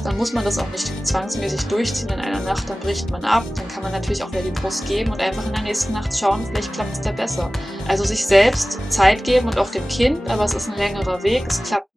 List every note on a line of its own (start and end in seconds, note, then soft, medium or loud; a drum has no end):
0.11 0.20 G1 loud
0.11 2.07 G3 medium
0.11 4.03 A#3 medium
0.11 0.34 A#3 medium
0.11 2.07 D4 medium
0.11 2.07 A4 loud
0.11 0.36 A#4 loud
0.11 kick loud
0.11 closed hi-hat medium
0.11 crash loud
0.23 closed hi-hat medium
0.35 0.45 G1 medium
0.35 1.06 D4 medium
0.35 1.06 D5 loud
0.35 open hi-hat loud
0.48 0.58 G1 medium
0.48 closed hi-hat medium
0.60 0.70 G1 loud
0.60 kick loud
0.60 clap loud
0.60 closed hi-hat medium
0.73 closed hi-hat medium
0.85 0.95 G1 medium
0.85 open hi-hat loud
0.97 1.07 G1 medium
0.97 closed hi-hat medium
1.10 1.20 G1 loud
1.10 2.05 C4 medium
1.10 2.09 C5 loud
1.10 kick loud
1.10 closed hi-hat medium
1.22 closed hi-hat medium
1.34 1.44 G1 medium
1.34 open hi-hat loud
1.47 1.57 D2 medium
1.47 closed hi-hat medium
1.59 1.69 G1 loud
1.59 kick loud
1.59 clap loud
1.59 closed hi-hat medium
1.72 closed hi-hat medium
1.84 1.94 G1 medium
1.84 open hi-hat loud
1.97 2.06 G1 medium
1.97 closed hi-hat medium
2.09 2.19 D#1 loud
2.09 6.02 F3 medium
2.09 2.56 A#3 medium
2.09 4.06 D#4 medium
2.09 8.00 G4 medium
2.09 2.55 A#4 medium
2.09 kick loud
2.09 closed hi-hat medium
2.22 closed hi-hat medium
2.34 2.44 A#1 medium
2.34 open hi-hat loud
2.46 2.56 D#1 medium
2.46 closed hi-hat medium
2.58 2.68 D#1 loud
2.58 kick loud
2.58 clap loud
2.58 closed hi-hat medium
2.71 closed hi-hat medium
2.84 2.93 D#1 loud
2.84 open hi-hat loud
2.96 3.05 D#1 medium
2.96 closed hi-hat medium
3.08 3.18 D#1 loud
3.08 kick loud
3.08 closed hi-hat medium
3.21 closed hi-hat medium
3.33 3.43 D#1 loud
3.33 open hi-hat loud
3.45 3.55 D#1 medium
3.45 closed hi-hat medium
3.57 3.67 A#1 loud
3.57 kick loud
3.57 clap loud
3.57 closed hi-hat medium
3.71 closed hi-hat medium
3.82 3.92 A#1 medium
3.82 open hi-hat loud
3.95 4.05 A#1 medium
3.95 closed hi-hat medium
4.07 4.17 F1 loud
4.07 6.04 A3 medium
4.07 8.00 C4 medium
4.07 4.15 C4 medium
4.07 4.15 C5 medium
4.07 kick loud
4.07 closed hi-hat medium
4.20 closed hi-hat medium
4.32 4.42 F1 loud
4.32 5.03 D4 medium
4.32 5.09 D5 medium
4.32 open hi-hat loud
4.45 4.54 F1 medium
4.45 closed hi-hat medium
4.57 4.67 F1 loud
4.57 kick loud
4.57 clap loud
4.57 closed hi-hat medium
4.70 closed hi-hat medium
4.82 4.91 F1 medium
4.82 open hi-hat loud
4.94 5.04 F1 medium
4.94 closed hi-hat medium
5.06 5.16 F1 loud
5.06 5.30 C4 medium
5.06 5.30 C5 medium
5.06 kick loud
5.06 closed hi-hat medium
5.19 closed hi-hat medium
5.31 5.41 F1 medium
5.31 5.55 C4 medium
5.31 5.55 C5 medium
5.31 open hi-hat loud
5.44 5.53 C2 medium
5.44 closed hi-hat medium
5.56 5.66 F1 loud
5.56 5.80 C4 medium
5.56 5.80 C5 medium
5.56 kick loud
5.56 clap loud
5.56 closed hi-hat medium
5.69 closed hi-hat medium
5.80 5.91 F1 medium
5.80 5.89 C4 medium
5.80 5.88 C5 medium
5.80 open hi-hat medium
5.93 6.03 F1 medium
5.93 closed hi-hat medium
6.06 6.15 C2 loud
6.06 8.02 E3 medium
6.06 9.99 G3 medium
6.06 6.52 E4 medium
6.06 6.52 E5 loud
6.06 kick loud
6.06 closed hi-hat medium
6.18 closed hi-hat medium
6.31 6.40 A#1 loud
6.31 open hi-hat loud
6.43 6.53 C2 medium
6.43 closed hi-hat medium
6.55 6.65 C2 loud
6.55 6.79 C4 medium
6.55 6.79 C5 loud
6.55 kick loud
6.55 clap loud
6.55 closed hi-hat medium
6.68 closed hi-hat medium
6.80 6.90 C2 medium
6.80 7.04 D4 medium
6.80 7.05 D5 loud
6.80 open hi-hat loud
6.93 7.02 C2 medium
6.93 closed hi-hat medium
7.05 7.15 C2 loud
7.05 7.76 E4 medium
7.05 7.75 E5 loud
7.05 kick loud
7.05 closed hi-hat medium
7.17 closed hi-hat medium
7.30 7.39 C2 medium
7.30 open hi-hat loud
7.42 7.52 C2 medium
7.42 kick medium
7.42 closed hi-hat medium
7.55 7.64 G1 loud
7.55 kick loud
7.55 clap loud
7.55 closed hi-hat medium
7.67 closed hi-hat medium
7.79 7.89 G1 medium
7.79 open hi-hat loud
7.92 8.01 G1 medium
7.92 closed hi-hat medium
8.04 8.14 G1 loud
8.04 11.76 A#3 medium
8.04 8.28 C4 medium
8.04 10.01 D4 medium
8.04 10.01 A4 medium
8.04 8.30 C5 medium
8.04 kick loud
8.04 closed hi-hat medium
8.16 closed hi-hat medium
8.29 8.38 G1 medium
8.29 9.00 D4 medium
8.29 9.06 D5 loud
8.29 open hi-hat loud
8.41 8.51 G1 medium
8.41 closed hi-hat medium
8.53 8.64 G1 loud
8.53 kick loud
8.53 clap loud
8.53 closed hi-hat medium
8.66 closed hi-hat medium
8.78 8.88 G1 medium
8.78 open hi-hat loud
8.91 9.00 G1 medium
8.91 closed hi-hat medium
9.03 9.13 G1 loud
9.03 9.27 C4 medium
9.03 9.27 C5 medium
9.03 kick loud
9.03 closed hi-hat medium
9.16 closed hi-hat medium
9.28 9.38 G1 medium
9.28 9.52 C4 medium
9.28 9.52 C5 medium
9.28 open hi-hat loud
9.40 9.50 D2 medium
9.40 closed hi-hat medium
9.53 9.62 G1 loud
9.53 9.60 C4 medium
9.53 9.60 C5 medium
9.53 kick loud
9.53 clap loud
9.53 closed hi-hat medium
9.65 closed hi-hat medium
9.78 9.87 G1 loud
9.78 10.01 C4 medium
9.78 10.02 C5 medium
9.78 open hi-hat loud
9.90 10.00 G1 medium
9.90 closed hi-hat soft
10.02 10.12 D#1 loud
10.02 11.76 F3 medium
10.02 10.49 A#3 medium
10.02 11.76 D#4 medium
10.02 11.76 G4 loud
10.02 10.54 A#4 loud
10.02 kick loud
10.02 closed hi-hat medium
10.15 closed hi-hat medium
10.27 10.37 A#1 medium
10.27 open hi-hat loud
10.40 10.49 D#1 medium
10.40 closed hi-hat medium
10.52 10.62 D#1 loud
10.52 10.76 D4 medium
10.52 10.75 D5 loud
10.52 kick loud
10.52 clap loud
10.52 closed hi-hat medium
10.65 closed hi-hat medium
10.77 10.86 D#1 medium
10.77 11.01 D#4 medium
10.77 11.03 D#5 loud
10.77 open hi-hat loud
10.89 10.99 D#1 medium
10.89 closed hi-hat medium
11.02 11.11 D#1 loud
11.02 11.72 F4 medium
11.02 11.72 F5 loud
11.02 kick loud
11.02 closed hi-hat medium
11.14 closed hi-hat medium
11.26 11.36 D#1 medium
11.26 open hi-hat loud
11.39 11.48 D#1 medium
11.39 closed hi-hat medium
11.51 11.61 A#1 loud
11.51 kick loud
11.51 clap loud
11.51 closed hi-hat medium
11.63 closed hi-hat medium